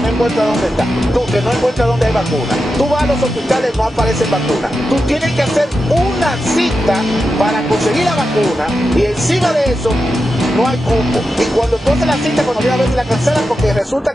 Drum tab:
CC |----------------|----------------|----------------|----------------|
RD |x-x-x-x-x-x-x-x-|x-x-x-x-x-x-x-x-|x-x-x-x-x-x-x-x-|x-x-x-x-x-x-----|
SD |----o-------o---|----o-------o---|----o-------o---|----o-------o-oo|
BD |o-------o-----o-|o-------o-----o-|o-------o-----o-|o-----o---o-----|

CC |x---------------|----------------|----------------|
RD |--x-x-x-x-x-x-x-|x-x-x-x-x-x-x-x-|x-x-x-x-x-x-x-x-|
SD |----o-------o---|----o-------o---|----o-------o---|
BD |--------o-----o-|o-------o-----o-|o-------o-----o-|